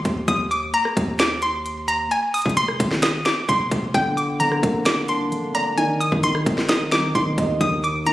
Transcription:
Already playing: C6, downlifter
0.05 D#2, kick, closed hi-hat
0.28 D#2 D#6, kick, closed hi-hat
0.51 D6, closed hi-hat
0.74 A#5, closed hi-hat
0.85 cross-stick
0.97 D#2, kick, closed hi-hat
1.19 D6, finger snap, snare, closed hi-hat
1.42 C6, closed hi-hat
1.66 closed hi-hat
1.88 A#5, closed hi-hat
2.11 G#5, closed hi-hat
2.34 D#6, closed hi-hat, open hi-hat
2.42 F1, kick, closed hi-hat
2.49 closed hi-hat
2.57 F1 C6, closed hi-hat
2.68 cross-stick
2.80 G#1, kick, closed hi-hat
2.91 snare
3.02 D#6, finger snap, snare, closed hi-hat
3.25 D6, finger snap, snare, closed hi-hat
3.49 F1 C6, kick, closed hi-hat
3.71 F1, kick, closed hi-hat
3.94 G1 D3 G5, kick, closed hi-hat
4.17 D6, closed hi-hat
4.40 D3 A#5, closed hi-hat
4.52 cross-stick
4.63 G1 A#3, kick, closed hi-hat
4.85 D3 D6, finger snap, snare, closed hi-hat
5.08 D4 C6, closed hi-hat
5.32 D3, closed hi-hat
5.55 D5 A#5, closed hi-hat
5.78 D#3 G#5, closed hi-hat
6.01 D#6, closed hi-hat
6.12 C2, kick
6.23 G#1 D#3 C6, closed hi-hat
6.35 cross-stick
6.46 G#1 C4, kick, closed hi-hat
6.58 snare
6.69 D#3 D#6, finger snap, snare, closed hi-hat
6.91 C2 D#4 D6, finger snap, snare, closed hi-hat
7.03 G#1
7.15 G#1 D#3 C6, kick, closed hi-hat
7.38 D#2 D#5, kick, closed hi-hat
7.60 D#2 D#3 D#6, kick, closed hi-hat
7.84 D6, closed hi-hat
8.06 D#3 A#5, closed hi-hat

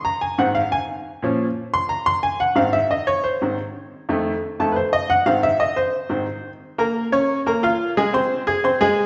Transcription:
0.05 A#5
0.21 G#5
0.38 G#2 D#3 C4 F#5
0.55 F5
0.72 G#5
1.23 A#2 F3 C#4
1.74 C6
1.89 A#5
2.06 C6
2.23 G#5
2.40 F#5
2.55 G#2 D#3 C4 F5
2.73 E5
2.91 D#5
3.07 C#5
3.24 C5
3.42 G#2 D#3 C4
4.09 F2 D#3 A3
4.60 F2 D#3 A3 A5
4.72 B4
4.76 C5
4.93 D#5
5.10 F#5
5.26 G#2 D#3 C4 F5
5.43 E5
5.60 D#5
5.76 C5
6.09 G#2 D#3 C4
6.78 A#3 A#4 A#5
7.12 C#4 C#5 C#6
7.46 A#3 A#4 A#5
7.63 F4 F5 F6
7.97 G#3 G#4 G#5
8.13 C4 C5 C6
8.47 G#4 G#5 G#6
8.64 C4 C5 C6
8.81 G#3 G#4 G#5

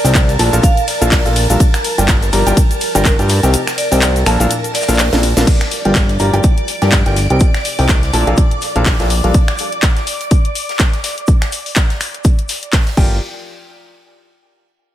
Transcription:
Already playing: A#4 D5 A5
0.04 C2 C3 D#4 G4 A#4 C5 G5, open hi-hat, shaker
0.15 kick, snare, clap, closed hi-hat, ride, shaker
0.28 snare, closed hi-hat, shaker
0.39 A#1 A#2 D4 F4 A4 A#4 A5, open hi-hat, ride, shaker
0.53 A#1 A#2 D4 F4 A4 A#4 F5, closed hi-hat, shaker
0.63 F5, kick, closed hi-hat, ride, shaker
0.77 closed hi-hat, shaker
0.88 D5, snare, open hi-hat, ride, shaker
1.01 A#1 A#2 D4 F4 A4 A#4 F5, closed hi-hat, shaker
1.12 kick, snare, clap, closed hi-hat, open hi-hat, ride, shaker
1.25 A#1 A#2 D4 F4 A4 A#4 F5, snare, closed hi-hat, shaker
1.36 open hi-hat, ride, shaker
1.50 A#1 G3 D4 F4 A4 A#4 F5, closed hi-hat, shaker
1.60 kick, closed hi-hat, ride, shaker
1.73 finger snap, snare, closed hi-hat, shaker
1.84 open hi-hat, ride, shaker
1.98 G1 G3 F4 G4 A#4 D5 G5, closed hi-hat, shaker
2.08 kick, snare, clap, closed hi-hat, ride, shaker
2.22 snare, closed hi-hat, shaker
2.33 G1 G3 F4 G4 A#4 D5 A#5, open hi-hat, ride, shaker
2.46 G1 G3 F4 G4 A#4 D5 G5, closed hi-hat, shaker
2.57 kick, closed hi-hat, ride, shaker
2.71 closed hi-hat, shaker
2.81 open hi-hat, ride, shaker
2.94 G1 G3 F4 G4 A#4 D5 G5, snare, closed hi-hat, shaker
3.05 kick, snare, clap, closed hi-hat, ride, shaker
3.19 G2 F4 G4 A#4 D5 G5, snare, closed hi-hat, shaker
3.29 snare, open hi-hat, ride, shaker
3.43 C2 C3 D#4 G4 A#4 C5 G5, snare, closed hi-hat, shaker
3.54 closed hi-hat, ride, shaker
3.67 finger snap, snare, closed hi-hat, shaker
3.78 D5, open hi-hat, ride, shaker
3.92 C2 C3 D#4 G4 A#4 C5 G5, open hi-hat, shaker
4.02 snare, clap, closed hi-hat, ride, shaker
4.16 snare, closed hi-hat, shaker
4.26 A#1 A#2 D4 F4 A4 A#4 A5, finger snap, open hi-hat, ride, shaker
4.40 A#1 A#2 D4 F4 A4 A#4 F5, closed hi-hat, shaker
4.51 closed hi-hat, ride, shaker
4.64 closed hi-hat, shaker
4.74 D5, snare, open hi-hat, ride, shaker
4.81 snare, shaker
4.88 A#1 A#2 D4 F4 A4 A#4 F5, snare, closed hi-hat, shaker
4.93 snare, shaker
4.98 snare, clap, closed hi-hat, open hi-hat, ride, shaker
5.13 A#1 A#2 D4 F4 A4 A#4 F5, snare, closed hi-hat, shaker
5.23 open hi-hat, ride, shaker
5.37 A#1 G3 D4 F4 A4 A#4 F5, snare, closed hi-hat, shaker
5.47 D5 D6, kick, closed hi-hat, crash, shaker
5.60 finger snap, snare, closed hi-hat
5.71 open hi-hat, shaker
5.85 G1 G3 F4 G4 A#4 D5 G5, closed hi-hat
5.95 kick, snare, clap, closed hi-hat, shaker
6.09 snare, closed hi-hat
6.19 G1 G3 F4 G4 A#4 D5 A#5, open hi-hat, shaker
6.33 G1 G3 F4 G4 A#4 D5 G5, closed hi-hat
6.44 kick, closed hi-hat, shaker
6.58 closed hi-hat
6.68 open hi-hat, shaker
6.82 G2 G3 F4 G4 A#4 D5 G5, snare, closed hi-hat
6.92 kick, snare, clap, closed hi-hat, shaker
7.06 G1 F4 G4 A#4 D5 G5, snare, closed hi-hat
7.16 snare, open hi-hat, shaker
7.30 C2 C3 D#4 G4 A#4 C5 G5, closed hi-hat
7.40 kick, closed hi-hat, shaker
7.54 finger snap, snare, closed hi-hat
7.65 open hi-hat, shaker
7.79 C2 C3 D#4 G4 A#4 C5 G5, open hi-hat
7.89 kick, snare, clap, closed hi-hat, shaker
8.03 snare, closed hi-hat
8.13 A#1 A#2 D4 F4 A4 A#4 A5, open hi-hat, shaker
8.27 A#1 A#2 D4 F4 A4 A#4 F5, closed hi-hat
8.37 kick, closed hi-hat, shaker
8.51 closed hi-hat
8.61 snare, open hi-hat, shaker
8.76 A#1 A#2 D4 F4 A4 A#4 F5, closed hi-hat
8.86 kick, snare, clap, closed hi-hat, open hi-hat
9.00 A#1 A#2 D4 F4 A4 A#4 F5, snare, closed hi-hat
9.10 open hi-hat, shaker
9.24 A#1 G3 D4 F4 A4 A#4 F5, closed hi-hat
9.34 kick, closed hi-hat, shaker
9.48 finger snap, snare, closed hi-hat
9.58 open hi-hat, shaker
9.72 closed hi-hat
9.82 kick, snare, clap, closed hi-hat, shaker
9.97 snare, closed hi-hat
10.07 open hi-hat, shaker
10.21 closed hi-hat
10.31 kick, closed hi-hat, shaker
10.45 closed hi-hat
10.55 open hi-hat, shaker
10.69 snare, closed hi-hat
10.79 kick, snare, clap, closed hi-hat, shaker
10.93 snare, closed hi-hat
11.04 snare, open hi-hat, shaker
11.18 closed hi-hat
11.27 kick, closed hi-hat, shaker
11.41 finger snap, snare, closed hi-hat
11.52 open hi-hat, shaker
11.66 open hi-hat
11.75 kick, snare, clap, closed hi-hat, shaker
11.90 snare, closed hi-hat
12.01 finger snap, open hi-hat, shaker
12.14 closed hi-hat
12.24 kick, closed hi-hat, shaker
12.39 closed hi-hat
12.49 snare, open hi-hat, shaker
12.63 closed hi-hat
12.73 kick, snare, clap, closed hi-hat, open hi-hat
12.87 snare, closed hi-hat
12.97 G1 F4 G4 A#4 D5 G5, kick, crash

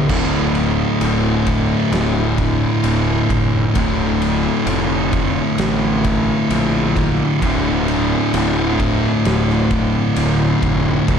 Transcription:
0.09 D1 D2 A2 D3, kick, crash
0.55 ride
1.01 D1, ride
1.47 kick, ride
1.91 D1, snare, ride
2.38 kick, ride
2.83 D1, ride
3.30 F1, kick, ride
3.75 D1 D2 A2 D3, kick, ride
4.22 ride
4.66 F1, ride
5.13 kick, ride
5.58 A1, snare, ride
6.04 kick, ride
6.50 A#1, ride
6.96 kick, ride
7.41 D1 D2 A2 D3, kick, ride
7.88 ride
8.33 D1, ride
8.79 kick, ride
9.25 D1, snare, ride
9.50 snare
9.71 kick, ride
10.16 D1, ride
10.62 F1, kick, ride
11.08 D1 D2 A2 D3, kick, ride

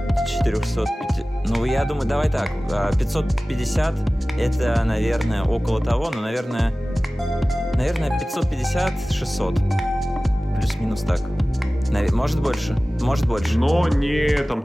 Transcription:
Already playing: F1 F4 C5 D#5
0.09 G5, kick
0.17 F5, shaker
0.41 A#1, kick
0.55 shaker
0.63 finger snap
0.86 G#5, shaker
1.01 cross-stick
1.09 G1, kick, shaker
1.21 A#4
1.39 D5
1.47 shaker
1.55 finger snap, shaker
1.69 G5
1.77 G5, kick
2.01 shaker
2.24 G2, kick
2.38 cross-stick, shaker
2.46 F1, finger snap
2.69 shaker
2.84 cross-stick
2.92 G#1, kick, shaker
3.30 D#4, kick, shaker
3.38 finger snap, shaker
3.65 C5
3.76 kick
3.84 shaker
4.07 C2, kick
4.21 shaker
4.29 C2, finger snap
4.52 shaker
4.67 cross-stick
4.75 A#1 A#3, kick, shaker
5.06 F4
5.13 D#5, shaker
5.21 finger snap, shaker
5.45 kick
5.67 shaker
5.82 cross-stick
5.90 kick
6.05 cross-stick, shaker
6.13 finger snap
6.36 shaker
6.51 cross-stick, shaker
6.59 F1, kick, shaker
6.95 G5, kick, shaker
7.04 finger snap, shaker
7.19 F5
7.42 kick
7.50 F5, shaker
7.73 A#1, kick
7.88 shaker
7.96 finger snap
8.10 G#5
8.19 shaker
8.33 cross-stick
8.42 G1, kick, shaker
8.64 G5
8.79 shaker
8.87 finger snap, shaker
9.08 A#4, kick
9.33 shaker
9.56 G2, kick
9.71 G5, cross-stick, shaker
9.79 F1, finger snap
10.02 shaker
10.16 cross-stick
10.25 G#1, kick, shaker
10.60 D#4, kick, shaker
10.70 finger snap, shaker
11.08 C5, kick
11.16 shaker
11.40 C2, kick
11.54 shaker
11.62 C2, finger snap
11.85 shaker
12.00 cross-stick
12.08 A#1 A#3, kick, shaker
12.35 F4 G#4
12.45 cross-stick, shaker
12.54 finger snap, shaker
12.77 kick
12.93 D#5
12.99 shaker
13.14 cross-stick
13.23 kick
13.37 D#2, cross-stick, shaker
13.45 finger snap
13.68 D#2, shaker
13.83 cross-stick, shaker
13.91 F1, kick, shaker
14.29 kick, shaker
14.37 finger snap, shaker

